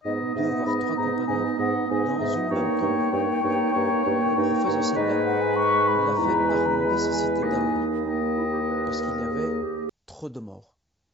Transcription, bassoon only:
\new Staff \with { instrumentName = "Bassoon" } { \clef bass \time 4/4 \key gis \minor \tempo 4 = 97 gis,8 gis,8 gis,8 gis,8 gis,8 gis,8 gis,8 gis,8 | g,8 g,8 g,8 g,8 g,8 g,8 g,8 g,8 | gis,2 e,2 | dis,2.~ dis,8 r8 | }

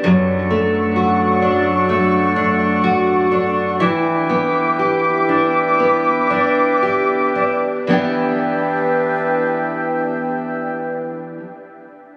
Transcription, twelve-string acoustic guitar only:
\new Staff \with { instrumentName = "Twelve-string acoustic guitar" } { \time 4/4 \key e \dorian \tempo 4 = 59 fis,8 a8 fis'8 d'8 a8 d'8 fis'8 d'8 | e8 b8 g'8 d'8 b8 d'8 g'8 d'8 | <e b d' g'>1 | }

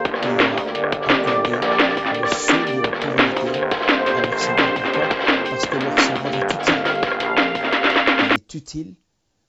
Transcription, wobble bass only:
\new Staff \with { instrumentName = "Wobble bass" } { \clef bass \time 4/4 \key g \minor \tempo 4 = 172 r4. d,8 g,,2~ | g,,8 bes,,4. r2 | r4. d,8 g,,2~ | g,,8 bes,,4. r2 |
r4. d,8 g,,2~ | g,,8 bes,,4. r2 | }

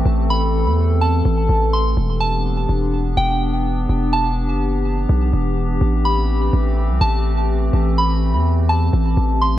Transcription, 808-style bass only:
\new Staff \with { instrumentName = "808-style bass" } { \clef bass \time 4/4 \key a \minor \tempo 4 = 125 a,,4~ a,,16 e,4~ e,16 a,,8 a,,4 | e,,4. e,,4 e,,4. | e,,4~ e,,16 fis,,4~ fis,,16 b,,8 e,,4 | a,,4. a,,8. c,16 a,,4. |
a,,4~ a,,16 e,4~ e,16 a,,8 a,,4 | }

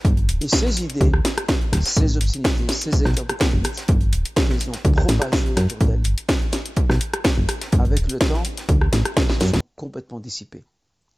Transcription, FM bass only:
\new Staff \with { instrumentName = "FM bass" } { \clef bass \time 4/4 \key g \lydian \tempo 4 = 125 g,,8 d,,16 r4 r16 d,8 r4 d,,16 r16 | a,,8 g,,16 r4. b,,16 r8. fis,,16 r8 | g,,8 d,,16 r4 r16 d,8 a,,16 r8. fis,16 r16 | a,,8 g,,16 r4. b,,16 r8. fis,,16 r8 |
g,,8 d,,16 r4 r16 d,8 a,,16 r8. fis,16 d,,16 | }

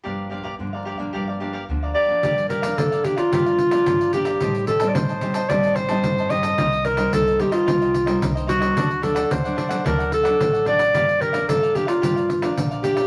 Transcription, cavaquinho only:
\new Staff \with { instrumentName = "Cavaquinho" } { \time 4/4 \key g \minor \tempo 4 = 110 <g' bes' d'' f''>8 <g' bes' d'' f''>16 <g' bes' d'' f''>16 r16 <bes' d'' f''>16 <g' bes' d'' f''>16 <bes' d'' f''>16 <g' bes' d'' f''>16 <bes' d'' f''>16 <g' bes' d'' f''>16 <g' bes' d'' f''>16 r16 <bes' d'' f''>16 <g' bes' d'' f''>8 | <g' bes' d'' f''>16 r16 <g' bes' d'' f''>16 <bes' d'' f''>8 <bes' d'' f''>16 <g' bes' d'' f''>16 <bes' d'' f''>16 <g' bes' d'' f''>16 <bes' d'' f''>16 r16 <bes' d'' f''>8 <bes' d'' f''>16 <g' bes' d'' f''>16 <bes' d'' f''>16 | <g' c'' ees'' a''>16 r16 <g' c'' ees'' a''>16 <c'' ees'' a''>8 <c'' ees'' a''>16 <g' c'' ees'' a''>16 <c'' ees'' a''>16 <g' c'' ees'' a''>16 <c'' ees'' a''>16 r16 <c'' ees'' a''>8 <c'' ees'' a''>16 <g' c'' ees'' a''>16 <c'' ees'' a''>16 | <ees' bes' c'' ees''>16 r16 <ees' bes' c'' ees''>16 <bes' c'' ees''>8 <bes' c'' ees''>16 <ees' bes' c'' ees''>16 <bes' c'' ees''>16 <ees' bes' c'' ees''>16 <bes' c'' ees''>16 r16 <bes' c'' ees''>8 <bes' c'' ees''>16 <ees' bes' c'' ees''>16 <bes' c'' ees''>16 |
<d' a' d'' fis''>16 r16 <d' a' d'' fis''>16 <a' d'' fis''>8 <a' d'' fis''>16 <d' a' d'' fis''>16 <a' d'' fis''>16 <d' a' d'' fis''>16 <a' d'' fis''>16 r16 <a' d'' fis''>8 <a' d'' fis''>16 <d' a' d'' fis''>16 <a' d'' fis''>16 | <g' bes' d'' f''>16 r16 <g' bes' d'' f''>16 <bes' d'' f''>8 <bes' d'' f''>16 <g' bes' d'' f''>16 <bes' d'' f''>16 <g' bes' d'' f''>16 <bes' d'' f''>16 r16 <bes' d'' f''>8 <bes' d'' f''>16 <g' bes' d'' f''>16 <bes' d'' f''>16 | }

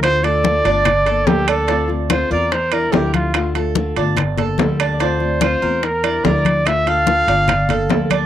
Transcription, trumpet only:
\new Staff \with { instrumentName = "Trumpet" } { \time 4/4 \key d \minor \tempo 4 = 145 c''8 d''2~ d''8 g'8 a'8~ | a'8 r8 c''8 d''8 c''8 bes'8 g'8 f'8~ | f'8 r2 r8 \tuplet 3/2 { r4 r16 d''16 } | c''4 c''4 bes'4 d''4 |
e''8 f''2. r8 | }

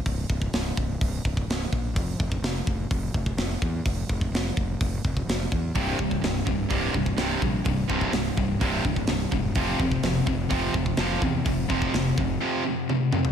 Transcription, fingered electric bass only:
\new Staff \with { instrumentName = "Fingered electric bass" } { \clef bass \time 4/4 \tempo 4 = 126 c,,8 c,,8 c,,8 c,,8 c,,8 c,,8 c,,8 bes,,8 | f,,8 f,,8 f,,8 f,,8 f,,8 f,,8 f,,8 e,8 | f,,8 f,,8 f,,8 f,,8 f,,8 f,,8 f,,8 e,8 | c,,8 c,,8 c,,8 c,,8 c,,8 c,,8 c,,8 bes,,8 |
c,,8 c,,8 c,,8 c,,8 c,,8 c,,8 c,,8 e,,8 | f,,8 f,,8 f,,8 f,,8 f,,8 f,,8 f,,8 e,8 | f,,8 f,,8 f,,8 f,,8 r2 | }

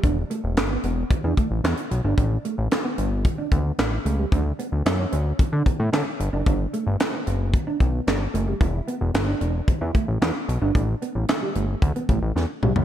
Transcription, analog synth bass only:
\new Staff \with { instrumentName = "Analog synth bass" } { \clef bass \time 4/4 \key e \dorian \tempo 4 = 112 e,,8 r16 e,,16 g,,8 e,,8 e,16 e,16 r16 a,,16 e,16 r16 b,,16 g,,16 | a,,8 r16 a,,16 r8 g,,8. r16 d,8 a,,8 cis,8 | d,8 r16 d,16 fis,8 d,8 d16 d16 r16 a,16 d16 r16 g,,16 fis,,16 | g,,8 r16 g,,16 r8 fis,,8. r16 b,,8 g,,8 fis,,8 |
e,,8 r16 e,,16 g,,8 e,,8 e,16 e,16 r16 a,,16 e,16 r16 b,,16 g,,16 | a,,8 r16 a,,16 r8 g,,8 d,16 r16 a,,16 a,,16 e,16 r16 b,,16 cis,16 | }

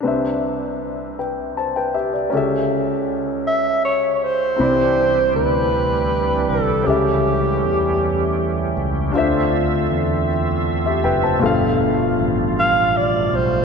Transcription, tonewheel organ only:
<<
  \new Staff \with { instrumentName = "Tonewheel organ" } { \time 6/8 \key c \major \tempo 4. = 53 r2. | r2. | g'2.~ | g'2. |
e''2. | f'2. | }
  \new Staff \with { instrumentName = "Tonewheel organ" } { \clef bass \time 6/8 \key c \major << { r2. | r2. | <e g d'>2. | <e g cis'>2. |
<d c' f'>2. | <b, f g>2. | } \\ { r2. | r2. | c'2. | a2.~ |
a2.~ | a2. | } >> }
>>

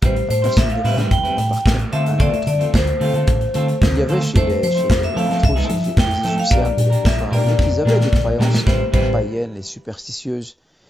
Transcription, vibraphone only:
\new Staff \with { instrumentName = "Vibraphone" } { \time 4/4 \key a \phrygian \tempo 4 = 111 c''8 c''8 e''16 f''16 e''8 g''4 r8 e''8 | d''16 e''16 d''8 c''2~ c''8 r8 | c''8 c''8. e''16 f''8 e''4 g''8. f''16 | d''4 e''8 d''2 r8 |
c''16 r16 c''8 r2. | }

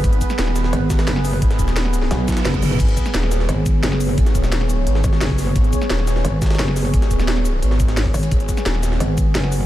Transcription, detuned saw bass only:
\new Staff \with { instrumentName = "Detuned saw bass" } { \clef bass \time 4/4 \key gis \minor \tempo 4 = 174 gis,,8 r8 dis,,4 r2 | gis,,8 dis,,4. r2 | gis,,8 r8 dis,,4 r2 | gis,,8 dis,,4. gis,,8 r4. |
gis,,8 r8 dis,,4 r2 | gis,,8 dis,,4. gis,,4. r8 | gis,,8 r8 dis,,4 r2 | }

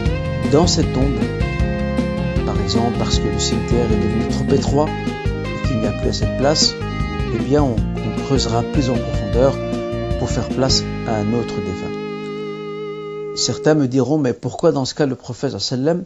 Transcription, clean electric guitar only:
\new Staff \with { instrumentName = "Clean electric guitar" } { \time 4/4 \key aes \major \tempo 4 = 155 <ees aes c' f'>8 aes8 c'8 f'8 aes8 c'8 aes8 f'8 | aes8 aes8 c'8 f'8 aes8 c'8 aes8 f'8 | aes8 aes8 c'8 f'8 aes8 c'8 aes8 f'8 | ees8 c'8 g'8 aes8 f'16 g'16 c'8 g'8 aes8 |
ees8 c'8 g'8 aes4 c'8 g'8 aes8 | f8 d'8 f'8 bes8 f'8 d'8 f'8 bes8 | f8 d'8 f'8 bes8 f'8 d'8 f'8 <ees aes c'>8~ | <ees aes c'>1~ |
<ees aes c'>1 | }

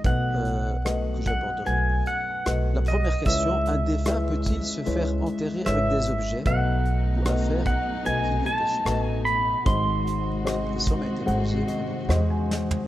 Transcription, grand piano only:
<<
  \new Staff \with { instrumentName = "Grand piano" } { \time 4/4 \key b \mixolydian \tempo 4 = 75 << { r1 | r1 | r1 | r2 r8 dis''8 fis''16 gis''8. | } \\ { <a fis' b' dis''>4 <a fis' b' dis''>4 <a fis' b' fis''>4 <a fis' b' dis''>4 | <gis e' b' cis''>4 <gis e' b' e''>4 <gis e' b' cis''>4 <gis e' b' cis''>4 | <a fis' b' dis''>4 <a fis' b' dis''>4 <a fis' b' dis''>4 <a fis' b' dis''>4 | <gis fis' bis' dis''>4 <gis fis' bis' dis''>4 <gis fis' bis' fis''>4 <gis fis' bis' dis''>4 | } >> }
  \new Staff \with { instrumentName = "Grand piano" } { \clef bass \time 4/4 \key b \mixolydian <b,, b,>1 | <cis, cis>1 | <b,, b,>1 | <gis,, gis,>1 | }
>>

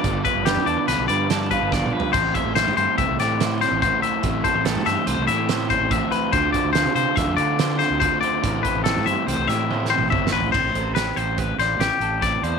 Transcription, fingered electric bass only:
\new Staff \with { instrumentName = "Fingered electric bass" } { \clef bass \time 5/4 \key a \minor \tempo 4 = 143 g,,8 r16 g,,8 g,16 e,16 r16 b,,16 b,,16 g,4~ g,16 g,,8 r8. | a,,8 r16 a,,8 a,16 g,16 r16 c,16 c,16 a,4~ a,16 a,,8 r8. | a,,8 r16 a,,8 a,16 g,16 r16 c,16 c,16 a,4~ a,16 a,,8 r8. | d,8 r16 d,8 d16 c16 r16 f,16 f,16 d4~ d16 d,8 r8. |
a,,8 r16 a,,8 a,16 g,16 r16 c,16 c,16 a,4~ a,16 a,,16 g,,8 a,,8 | a,,16 a,,16 a,,4 a,,4 a,,8 a,,16 r16 a,,4 e,8 | }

